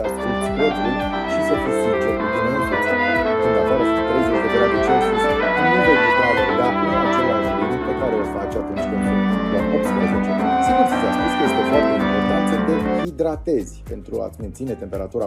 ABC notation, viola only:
X:1
M:2/4
L:1/8
Q:1/4=111
K:C
V:1 name="Viola"
z2 D2 | E2 A G | c2 B2 | A2 E F |
[K:G] G2 A2 | B4 | E4 | F3 z |
B,2 A,2 | B,2 C2 | D2 C2 | B,2 A, z |]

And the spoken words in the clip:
asculți corpul și să fii sincer cu tine însuți. Când afară sunt 30 de grade Celsius, nu vei putea alerga în același ritm pe care o faci atunci când sunt doar 18. Sigur ți s-a spus că este foarte important să te hidratezi pentru a-ți menține temperatura